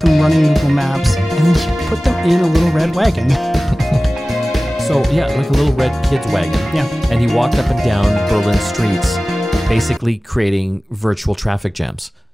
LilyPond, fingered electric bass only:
\new Staff \with { instrumentName = "Fingered electric bass" } { \clef bass \time 4/4 \key f \phrygian \tempo 4 = 120 f,8 f8 f,8 f16 f16 f,8 f8 f,8 ees,8 | f,8 f8 f,8 f16 f16 f,8 f8 f,8 bes,,8~ | bes,,8 bes,8 bes,,8 bes,16 bes,16 bes,,8 bes,8 c,8 ees,8~ | ees,8 ees8 ees,8 ees16 ees16 ees,8 ees8 ees,8 ees,8 |
f,8 f8 f,8 f16 f16 f,8 f8 f,8 ees,8 | }